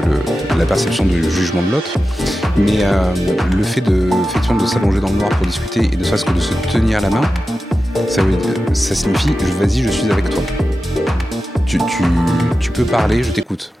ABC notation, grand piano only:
X:1
M:4/4
L:1/16
Q:1/4=125
K:Fmix
V:1 name="Grand piano"
[D,A,CDG] z [D,A,CDG] z [D,A,CDG] z [D,A,CDG] z [E,A,CDG] z [E,A,CDG] z4 z | z2 [E,A,CDG] z2 [E,A,CDG] z2 [E,A,CDG] z2 [E,A,CDG] z4 | z2 [F,B,CDA] z2 [F,B,CDA]3 [F,B,G] z2 [F,B,DEG] z4 | z2 [E,A,CDG] z2 [E,A,CDG] z2 [E,A,CDG] z2 [E,A,CDG] z4 |
z2 [F,B,CDA] z2 [F,B,CDA]3 [F,B,DEG] z2 [F,B,DEG] z [F,B,DEG]3 | z2 [E,A,CDG] z2 [E,A,CDG] z2 [E,A,CDG] z2 [E,A,CDG] z4 | z2 [F,B,CDA] z2 [F,B,CDA]3 [F,G] z2 [F,B,DEG] z4 |]